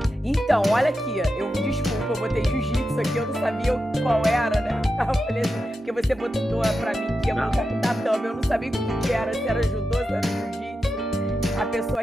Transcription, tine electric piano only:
X:1
M:4/4
L:1/16
Q:"Swing 16ths" 1/4=100
K:Aphr
V:1 name="Tine electric piano"
z4 [=B,,D^E_B]4- [=B,,DE_B] [=B,DE_B]4 [=B,,DE_B]3 | z2 [A,DFA]4 [A,DFA]4- [A,DFA] [A,DFA]4 [A,DFA] | z4 [B,^CEG]4- [B,CEG] [B,CEG]4 [B,CEG]3- | [B,^CEG]2 [B,CEG]4 [B,CEG]4- [B,CEG] [B,CEG]4 [B,CEA] |
z4 [B,DGB]4- [B,DGB] [B,DGB]4 [B,DGB]3 |]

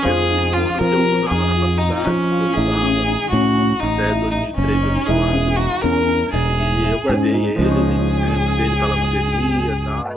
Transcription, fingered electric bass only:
X:1
M:5/8
L:1/8
Q:1/4=120
K:Db
V:1 name="Fingered electric bass" clef=bass
F,,3 F,2 | F,,3 F,2 | =A,,,3 =A,,2 | =A,,,3 G,,,2 |
=E,,,3 =E,,2 | =E,,,3 ^G,,2 | D,,4- D,,- | D,,4- D,, |]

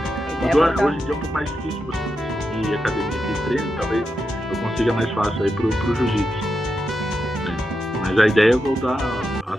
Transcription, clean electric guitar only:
X:1
M:4/4
L:1/16
Q:"Swing 16ths" 1/4=127
K:Edor
V:1 name="Clean electric guitar"
c2 B A G B2 A2 G G A B G B z | A F F2 A B2 A F2 z F A z A z | c2 B A G B2 A2 G G A B G B A | A F F2 A B2 F F2 z F A F A z |
c2 z A G z2 A2 G G A B G B A |]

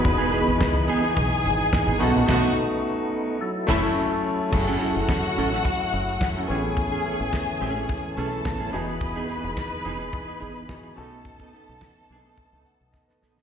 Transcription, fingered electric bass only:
X:1
M:4/4
L:1/16
Q:1/4=107
K:F#dor
V:1 name="Fingered electric bass" clef=bass
E,,,3 G,,, C,,2 z2 B,,,2 G,,,2 z G,,, B,,, ^A,,, | B,,,2 z8 F,,,2 z4 | F,,,2 z F,,, z2 A,,,2 z2 F,,,2 z2 A,,,2- | A,,,2 z A,,, z2 A,,,2 z2 B,,,2 A,,,2 E,,,2- |
E,,,2 z E,,, z2 E,,,2 z2 G,,,2 z2 B,,,2- | B,,,2 z B,,, z2 B,,,2 z C,, z B,,, z2 ^A,,,2 |]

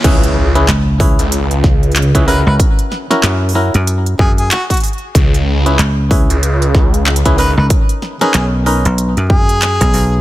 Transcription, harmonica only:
X:1
M:4/4
L:1/16
Q:"Swing 16ths" 1/4=94
K:C#dor
V:1 name="Harmonica"
z12 z2 B B | z8 z2 G G F F z2 | z12 z2 B B | z3 G z6 G6 |]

